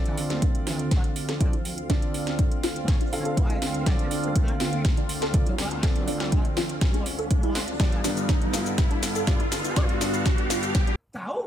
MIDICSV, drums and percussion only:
0, 0, Header, 1, 2, 480
1, 0, Start_track
1, 0, Tempo, 491803
1, 1851, Time_signature, 4, 2, 24, 8
1, 10698, End_track
2, 0, Start_track
2, 0, Title_t, "Drums"
2, 55, Note_on_c, 9, 42, 39
2, 152, Note_off_c, 9, 42, 0
2, 171, Note_on_c, 9, 46, 101
2, 268, Note_off_c, 9, 46, 0
2, 294, Note_on_c, 9, 38, 40
2, 294, Note_on_c, 9, 42, 39
2, 392, Note_off_c, 9, 38, 0
2, 392, Note_off_c, 9, 42, 0
2, 411, Note_on_c, 9, 36, 99
2, 411, Note_on_c, 9, 42, 90
2, 508, Note_off_c, 9, 36, 0
2, 509, Note_off_c, 9, 42, 0
2, 535, Note_on_c, 9, 42, 39
2, 633, Note_off_c, 9, 42, 0
2, 652, Note_on_c, 9, 38, 45
2, 652, Note_on_c, 9, 46, 84
2, 749, Note_off_c, 9, 38, 0
2, 749, Note_off_c, 9, 46, 0
2, 775, Note_on_c, 9, 42, 39
2, 872, Note_off_c, 9, 42, 0
2, 891, Note_on_c, 9, 36, 113
2, 891, Note_on_c, 9, 38, 50
2, 891, Note_on_c, 9, 42, 92
2, 989, Note_off_c, 9, 36, 0
2, 989, Note_off_c, 9, 38, 0
2, 989, Note_off_c, 9, 42, 0
2, 1015, Note_on_c, 9, 42, 39
2, 1113, Note_off_c, 9, 42, 0
2, 1132, Note_on_c, 9, 46, 100
2, 1229, Note_off_c, 9, 46, 0
2, 1256, Note_on_c, 9, 38, 44
2, 1256, Note_on_c, 9, 42, 41
2, 1353, Note_off_c, 9, 38, 0
2, 1353, Note_off_c, 9, 42, 0
2, 1371, Note_on_c, 9, 36, 100
2, 1372, Note_on_c, 9, 42, 92
2, 1469, Note_off_c, 9, 36, 0
2, 1469, Note_off_c, 9, 42, 0
2, 1496, Note_on_c, 9, 42, 40
2, 1594, Note_off_c, 9, 42, 0
2, 1612, Note_on_c, 9, 46, 86
2, 1710, Note_off_c, 9, 46, 0
2, 1735, Note_on_c, 9, 42, 39
2, 1833, Note_off_c, 9, 42, 0
2, 1851, Note_on_c, 9, 36, 118
2, 1852, Note_on_c, 9, 38, 51
2, 1852, Note_on_c, 9, 42, 92
2, 1948, Note_off_c, 9, 36, 0
2, 1949, Note_off_c, 9, 38, 0
2, 1949, Note_off_c, 9, 42, 0
2, 1975, Note_on_c, 9, 42, 39
2, 2073, Note_off_c, 9, 42, 0
2, 2091, Note_on_c, 9, 46, 105
2, 2189, Note_off_c, 9, 46, 0
2, 2215, Note_on_c, 9, 38, 45
2, 2215, Note_on_c, 9, 42, 38
2, 2313, Note_off_c, 9, 38, 0
2, 2313, Note_off_c, 9, 42, 0
2, 2331, Note_on_c, 9, 36, 105
2, 2331, Note_on_c, 9, 42, 89
2, 2428, Note_off_c, 9, 36, 0
2, 2428, Note_off_c, 9, 42, 0
2, 2455, Note_on_c, 9, 42, 38
2, 2552, Note_off_c, 9, 42, 0
2, 2571, Note_on_c, 9, 38, 53
2, 2571, Note_on_c, 9, 46, 90
2, 2669, Note_off_c, 9, 38, 0
2, 2669, Note_off_c, 9, 46, 0
2, 2695, Note_on_c, 9, 42, 38
2, 2792, Note_off_c, 9, 42, 0
2, 2811, Note_on_c, 9, 36, 120
2, 2812, Note_on_c, 9, 38, 53
2, 2812, Note_on_c, 9, 42, 89
2, 2908, Note_off_c, 9, 36, 0
2, 2909, Note_off_c, 9, 38, 0
2, 2909, Note_off_c, 9, 42, 0
2, 2935, Note_on_c, 9, 42, 39
2, 3032, Note_off_c, 9, 42, 0
2, 3052, Note_on_c, 9, 46, 105
2, 3149, Note_off_c, 9, 46, 0
2, 3175, Note_on_c, 9, 42, 39
2, 3273, Note_off_c, 9, 42, 0
2, 3291, Note_on_c, 9, 36, 105
2, 3293, Note_on_c, 9, 42, 93
2, 3388, Note_off_c, 9, 36, 0
2, 3390, Note_off_c, 9, 42, 0
2, 3415, Note_on_c, 9, 42, 40
2, 3513, Note_off_c, 9, 42, 0
2, 3532, Note_on_c, 9, 38, 56
2, 3532, Note_on_c, 9, 46, 91
2, 3629, Note_off_c, 9, 38, 0
2, 3629, Note_off_c, 9, 46, 0
2, 3655, Note_on_c, 9, 42, 39
2, 3753, Note_off_c, 9, 42, 0
2, 3771, Note_on_c, 9, 36, 121
2, 3771, Note_on_c, 9, 38, 58
2, 3771, Note_on_c, 9, 42, 89
2, 3868, Note_off_c, 9, 36, 0
2, 3869, Note_off_c, 9, 38, 0
2, 3869, Note_off_c, 9, 42, 0
2, 3895, Note_on_c, 9, 42, 37
2, 3993, Note_off_c, 9, 42, 0
2, 4011, Note_on_c, 9, 46, 108
2, 4109, Note_off_c, 9, 46, 0
2, 4135, Note_on_c, 9, 42, 38
2, 4232, Note_off_c, 9, 42, 0
2, 4251, Note_on_c, 9, 36, 107
2, 4251, Note_on_c, 9, 42, 83
2, 4348, Note_off_c, 9, 36, 0
2, 4348, Note_off_c, 9, 42, 0
2, 4374, Note_on_c, 9, 42, 37
2, 4471, Note_off_c, 9, 42, 0
2, 4490, Note_on_c, 9, 38, 59
2, 4490, Note_on_c, 9, 46, 90
2, 4588, Note_off_c, 9, 38, 0
2, 4588, Note_off_c, 9, 46, 0
2, 4614, Note_on_c, 9, 42, 38
2, 4711, Note_off_c, 9, 42, 0
2, 4731, Note_on_c, 9, 36, 124
2, 4731, Note_on_c, 9, 38, 63
2, 4731, Note_on_c, 9, 42, 87
2, 4828, Note_off_c, 9, 38, 0
2, 4828, Note_off_c, 9, 42, 0
2, 4829, Note_off_c, 9, 36, 0
2, 4853, Note_on_c, 9, 42, 38
2, 4951, Note_off_c, 9, 42, 0
2, 4970, Note_on_c, 9, 46, 110
2, 5067, Note_off_c, 9, 46, 0
2, 5094, Note_on_c, 9, 38, 55
2, 5094, Note_on_c, 9, 42, 38
2, 5191, Note_off_c, 9, 38, 0
2, 5191, Note_off_c, 9, 42, 0
2, 5210, Note_on_c, 9, 42, 92
2, 5211, Note_on_c, 9, 36, 107
2, 5308, Note_off_c, 9, 36, 0
2, 5308, Note_off_c, 9, 42, 0
2, 5334, Note_on_c, 9, 42, 38
2, 5432, Note_off_c, 9, 42, 0
2, 5450, Note_on_c, 9, 38, 64
2, 5450, Note_on_c, 9, 46, 96
2, 5548, Note_off_c, 9, 38, 0
2, 5548, Note_off_c, 9, 46, 0
2, 5574, Note_on_c, 9, 42, 39
2, 5672, Note_off_c, 9, 42, 0
2, 5691, Note_on_c, 9, 36, 118
2, 5691, Note_on_c, 9, 38, 66
2, 5691, Note_on_c, 9, 42, 87
2, 5788, Note_off_c, 9, 36, 0
2, 5788, Note_off_c, 9, 38, 0
2, 5788, Note_off_c, 9, 42, 0
2, 5813, Note_on_c, 9, 42, 38
2, 5911, Note_off_c, 9, 42, 0
2, 5930, Note_on_c, 9, 46, 104
2, 6028, Note_off_c, 9, 46, 0
2, 6053, Note_on_c, 9, 38, 56
2, 6053, Note_on_c, 9, 42, 36
2, 6151, Note_off_c, 9, 38, 0
2, 6151, Note_off_c, 9, 42, 0
2, 6170, Note_on_c, 9, 42, 83
2, 6171, Note_on_c, 9, 36, 107
2, 6268, Note_off_c, 9, 36, 0
2, 6268, Note_off_c, 9, 42, 0
2, 6294, Note_on_c, 9, 42, 36
2, 6391, Note_off_c, 9, 42, 0
2, 6410, Note_on_c, 9, 38, 65
2, 6410, Note_on_c, 9, 46, 93
2, 6508, Note_off_c, 9, 38, 0
2, 6508, Note_off_c, 9, 46, 0
2, 6534, Note_on_c, 9, 42, 37
2, 6631, Note_off_c, 9, 42, 0
2, 6650, Note_on_c, 9, 36, 123
2, 6650, Note_on_c, 9, 38, 69
2, 6650, Note_on_c, 9, 42, 86
2, 6748, Note_off_c, 9, 36, 0
2, 6748, Note_off_c, 9, 38, 0
2, 6748, Note_off_c, 9, 42, 0
2, 6774, Note_on_c, 9, 42, 38
2, 6871, Note_off_c, 9, 42, 0
2, 6890, Note_on_c, 9, 46, 107
2, 6988, Note_off_c, 9, 46, 0
2, 7014, Note_on_c, 9, 42, 37
2, 7111, Note_off_c, 9, 42, 0
2, 7130, Note_on_c, 9, 36, 107
2, 7130, Note_on_c, 9, 42, 90
2, 7228, Note_off_c, 9, 36, 0
2, 7228, Note_off_c, 9, 42, 0
2, 7254, Note_on_c, 9, 42, 38
2, 7351, Note_off_c, 9, 42, 0
2, 7370, Note_on_c, 9, 38, 72
2, 7370, Note_on_c, 9, 46, 95
2, 7468, Note_off_c, 9, 38, 0
2, 7468, Note_off_c, 9, 46, 0
2, 7493, Note_on_c, 9, 42, 37
2, 7591, Note_off_c, 9, 42, 0
2, 7610, Note_on_c, 9, 36, 119
2, 7610, Note_on_c, 9, 38, 74
2, 7610, Note_on_c, 9, 42, 88
2, 7612, Note_on_c, 9, 82, 34
2, 7707, Note_off_c, 9, 38, 0
2, 7707, Note_off_c, 9, 42, 0
2, 7708, Note_off_c, 9, 36, 0
2, 7709, Note_off_c, 9, 82, 0
2, 7734, Note_on_c, 9, 42, 38
2, 7831, Note_off_c, 9, 42, 0
2, 7850, Note_on_c, 9, 38, 74
2, 7850, Note_on_c, 9, 46, 104
2, 7852, Note_on_c, 9, 82, 77
2, 7947, Note_off_c, 9, 38, 0
2, 7947, Note_off_c, 9, 46, 0
2, 7950, Note_off_c, 9, 82, 0
2, 7973, Note_on_c, 9, 42, 37
2, 7976, Note_on_c, 9, 82, 43
2, 8071, Note_off_c, 9, 42, 0
2, 8073, Note_off_c, 9, 82, 0
2, 8090, Note_on_c, 9, 36, 105
2, 8090, Note_on_c, 9, 38, 73
2, 8090, Note_on_c, 9, 42, 82
2, 8092, Note_on_c, 9, 82, 32
2, 8188, Note_off_c, 9, 36, 0
2, 8188, Note_off_c, 9, 38, 0
2, 8188, Note_off_c, 9, 42, 0
2, 8190, Note_off_c, 9, 82, 0
2, 8214, Note_on_c, 9, 42, 38
2, 8311, Note_off_c, 9, 42, 0
2, 8330, Note_on_c, 9, 38, 75
2, 8330, Note_on_c, 9, 46, 89
2, 8332, Note_on_c, 9, 82, 75
2, 8427, Note_off_c, 9, 38, 0
2, 8427, Note_off_c, 9, 46, 0
2, 8430, Note_off_c, 9, 82, 0
2, 8453, Note_on_c, 9, 42, 37
2, 8455, Note_on_c, 9, 82, 45
2, 8551, Note_off_c, 9, 42, 0
2, 8553, Note_off_c, 9, 82, 0
2, 8570, Note_on_c, 9, 36, 119
2, 8570, Note_on_c, 9, 38, 80
2, 8570, Note_on_c, 9, 42, 89
2, 8572, Note_on_c, 9, 82, 34
2, 8667, Note_off_c, 9, 38, 0
2, 8667, Note_off_c, 9, 42, 0
2, 8668, Note_off_c, 9, 36, 0
2, 8670, Note_off_c, 9, 82, 0
2, 8693, Note_on_c, 9, 42, 38
2, 8791, Note_off_c, 9, 42, 0
2, 8810, Note_on_c, 9, 38, 80
2, 8810, Note_on_c, 9, 46, 104
2, 8812, Note_on_c, 9, 82, 80
2, 8908, Note_off_c, 9, 38, 0
2, 8908, Note_off_c, 9, 46, 0
2, 8910, Note_off_c, 9, 82, 0
2, 8933, Note_on_c, 9, 42, 38
2, 8935, Note_on_c, 9, 82, 46
2, 9031, Note_off_c, 9, 42, 0
2, 9033, Note_off_c, 9, 82, 0
2, 9050, Note_on_c, 9, 36, 104
2, 9050, Note_on_c, 9, 38, 82
2, 9050, Note_on_c, 9, 42, 88
2, 9052, Note_on_c, 9, 82, 35
2, 9148, Note_off_c, 9, 36, 0
2, 9148, Note_off_c, 9, 38, 0
2, 9148, Note_off_c, 9, 42, 0
2, 9150, Note_off_c, 9, 82, 0
2, 9173, Note_on_c, 9, 42, 38
2, 9271, Note_off_c, 9, 42, 0
2, 9289, Note_on_c, 9, 38, 78
2, 9289, Note_on_c, 9, 46, 91
2, 9291, Note_on_c, 9, 82, 76
2, 9387, Note_off_c, 9, 38, 0
2, 9387, Note_off_c, 9, 46, 0
2, 9389, Note_off_c, 9, 82, 0
2, 9413, Note_on_c, 9, 42, 37
2, 9415, Note_on_c, 9, 82, 45
2, 9511, Note_off_c, 9, 42, 0
2, 9513, Note_off_c, 9, 82, 0
2, 9529, Note_on_c, 9, 38, 81
2, 9529, Note_on_c, 9, 42, 92
2, 9530, Note_on_c, 9, 36, 112
2, 9532, Note_on_c, 9, 82, 35
2, 9627, Note_off_c, 9, 38, 0
2, 9627, Note_off_c, 9, 42, 0
2, 9628, Note_off_c, 9, 36, 0
2, 9629, Note_off_c, 9, 82, 0
2, 9653, Note_on_c, 9, 42, 39
2, 9750, Note_off_c, 9, 42, 0
2, 9770, Note_on_c, 9, 38, 83
2, 9770, Note_on_c, 9, 46, 98
2, 9772, Note_on_c, 9, 82, 80
2, 9868, Note_off_c, 9, 38, 0
2, 9868, Note_off_c, 9, 46, 0
2, 9870, Note_off_c, 9, 82, 0
2, 9893, Note_on_c, 9, 42, 38
2, 9895, Note_on_c, 9, 82, 45
2, 9991, Note_off_c, 9, 42, 0
2, 9993, Note_off_c, 9, 82, 0
2, 10010, Note_on_c, 9, 36, 101
2, 10010, Note_on_c, 9, 38, 83
2, 10010, Note_on_c, 9, 42, 86
2, 10012, Note_on_c, 9, 82, 35
2, 10108, Note_off_c, 9, 36, 0
2, 10108, Note_off_c, 9, 38, 0
2, 10108, Note_off_c, 9, 42, 0
2, 10110, Note_off_c, 9, 82, 0
2, 10132, Note_on_c, 9, 42, 40
2, 10230, Note_off_c, 9, 42, 0
2, 10249, Note_on_c, 9, 38, 87
2, 10249, Note_on_c, 9, 46, 88
2, 10252, Note_on_c, 9, 82, 78
2, 10347, Note_off_c, 9, 38, 0
2, 10347, Note_off_c, 9, 46, 0
2, 10349, Note_off_c, 9, 82, 0
2, 10373, Note_on_c, 9, 42, 38
2, 10375, Note_on_c, 9, 82, 46
2, 10471, Note_off_c, 9, 42, 0
2, 10473, Note_off_c, 9, 82, 0
2, 10490, Note_on_c, 9, 36, 116
2, 10490, Note_on_c, 9, 38, 85
2, 10490, Note_on_c, 9, 42, 93
2, 10492, Note_on_c, 9, 82, 36
2, 10587, Note_off_c, 9, 38, 0
2, 10587, Note_off_c, 9, 42, 0
2, 10588, Note_off_c, 9, 36, 0
2, 10590, Note_off_c, 9, 82, 0
2, 10613, Note_on_c, 9, 42, 38
2, 10698, Note_off_c, 9, 42, 0
2, 10698, End_track
0, 0, End_of_file